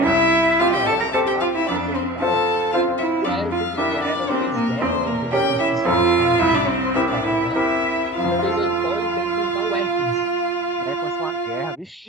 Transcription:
<<
  \new Staff \with { instrumentName = "Violin" } { \time 3/4 \key f \major \tempo 4 = 110 e''4 f''16 g''16 a''16 bes''16 a''16 g''16 f''16 e''16 | d''8 c''8 a''4 f''8 e''8 | d''8 f''8 e''8 d''8 c''8 bes'8 | c''8 bes'8 g''8 e''8 f''4 |
e''16 d''16 c''8 e''16 d''16 e''8 e''4 | f''2.~ | f''2. | }
  \new Staff \with { instrumentName = "Grand piano" } { \time 3/4 \key f \major c,4 <c' g' c''>4 <c' g' c''>4 | f,4 <c' f' c''>4 <c' f' c''>4 | f,4 <d' g' bes'>4 <d' g' bes'>4 | e,4 <cis' g' bes'>4 <f, c' f' a'>4 |
c,4 <c' g' bes'>4 <c' g' bes'>4 | <f, f c' f' a' f''>2.~ | <f, f c' f' a' f''>2. | }
  \new Staff \with { instrumentName = "Cello" } { \time 3/4 \key f \major e'4 f'16 g'16 a'16 bes'16 a'16 g'16 f'16 e'16 | d'8 c'8 a'4 f'8 e'8 | d'8 f'8 e'8 d'8 c'8 bes8 | c'8 bes8 g'8 e'8 f'4 |
e'16 d'16 c'8 e'16 d'16 e'8 e'4 | f'2.~ | f'2. | }
>>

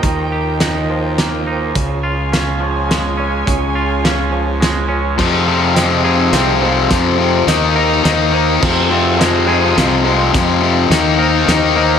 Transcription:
<<
  \new Staff \with { instrumentName = "Clean electric guitar" } { \time 3/4 \key f \minor \tempo 4 = 105 bes'4 ees''8 c''4 c''8 | des''4 f''8 des''4 des''8 | des''4 f''8 des''4 des''8 | c''4 ees''8 c''4 c''8 |
c''4 ees''8 c''4 c''8 | c''4 ees''8 c''4 c''8 | c''4 ees''8 c''4 c''8 | }
  \new Staff \with { instrumentName = "String section" } { \time 3/4 \key f \minor << { <bes' ees'' g''>2. | <aes' des'' aes''>2.~ | <aes' des'' aes''>2. | <aes' f'' c'''>2.~ |
<aes' f'' c'''>4 <bes' bes'' ees'''>2 | <aes' f'' c'''>2.~ | <aes' f'' c'''>4 <ees'' bes''>2 | } \\ { f'2.~ | f'2.~ | f'2. | ees'2.~ |
ees'4 ees'4 ees'4 | ees'2.~ | ees'4 bes4 bes4 | } >> }
  \new Staff \with { instrumentName = "Clean electric guitar" } { \clef bass \time 3/4 \key f \minor <ees f bes ees'>8 g'8 ees'8 f8 bes8 ees'8 | des8 f'8 des'8 f8 aes8 des'8 | des8 f'8 des'8 f8 aes8 des'8 | f,8 c8 aes8 aes'8 c'8 aes8 |
f,8 c8 ees8 bes'8 ees8 bes8 | f,8 c8 aes8 aes'8 c'8 aes8 | f,8 c8 ees8 bes'8 ees8 bes8 | }
  \new Staff \with { instrumentName = "Distorted electric guitar" } { \clef bass \time 3/4 \key f \minor r2. | r2. | r2. | <f, c f>8 <f, c f>8 <f, c f>8 <f, c f>8 <f, c f>8 <f, c f>8 |
<f, c f>8 <f, c f>8 <ees bes ees'>8 <ees bes ees'>8 <ees bes ees'>8 <ees bes ees'>8 | <f, c f>8 <f, c f>8 <f, c f>8 <f, c f>8 <f, c f>8 <f, c f>8 | <f, c f>8 <f, c f>8 <ees bes ees'>8 <ees bes ees'>8 <ees bes ees'>8 <ees bes ees'>8 | }
  \new Staff \with { instrumentName = "Fingered electric bass" } { \clef bass \time 3/4 \key f \minor ees,2. | des,2. | des,2. | f,2 c,4 |
f,4 ees,4 ees,4 | f,2 c,4 | f,4 ees,4 ees,4 | }
  \new DrumStaff \with { instrumentName = "Drums" } \drummode { \time 3/4 <hh bd>4 <hh sn>4 <hh sn>4 | <hh bd>4 <hh sn>4 <hh sn>4 | <hh bd>4 <hh sn>4 <hh sn>4 | <cymc bd sn>4 <hh sn>4 <hh sn>4 |
<hh bd sn>4 <hh sn>4 <hh sn>4 | <cymc bd sn>4 <hh sn>4 <hh sn>4 | <hh bd sn>4 <hh sn>4 <hh sn>4 | }
>>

